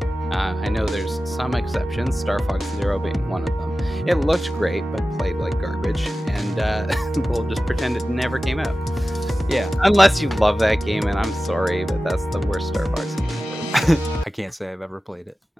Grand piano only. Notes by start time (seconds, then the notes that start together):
0.01 D#3
0.23 A#3
0.45 F#3
0.66 D#3
0.88 D#3
1.09 A#3
1.31 D#3
1.53 F#3
1.74 D#3
1.96 A#3
2.17 F#3
2.39 D#3
2.60 D#3
2.82 A#3
3.04 D#3
3.25 F#3
3.47 D#3
3.68 A#3
3.90 F#3
4.11 D#3
4.33 D#3
4.55 A#3
4.76 D#3
4.98 F#3
5.19 D#3
5.41 A#3
5.62 F#3
5.84 D#3
6.06 D#3
6.27 A#3
6.49 D#3
6.70 F#3
6.92 D#3
7.14 A#3
7.35 F#3
7.57 D#3
7.78 D#3
8.00 A#3
8.22 D#3
8.43 F#3
8.65 D#3
8.86 A#3
9.08 F#3
9.29 D#3
9.51 D#3
9.72 A#3
9.94 D#3
10.16 F#3
10.59 A#3
10.81 F#3
11.02 D#3
11.24 D#3
11.45 A#3
11.67 D#3
11.88 F#3
12.10 D#3
12.32 A#3
12.53 F#3
12.75 D#3
12.96 D#3
13.18 A#3
13.40 D#3
13.61 F#3
13.83 D#3
14.05 A#3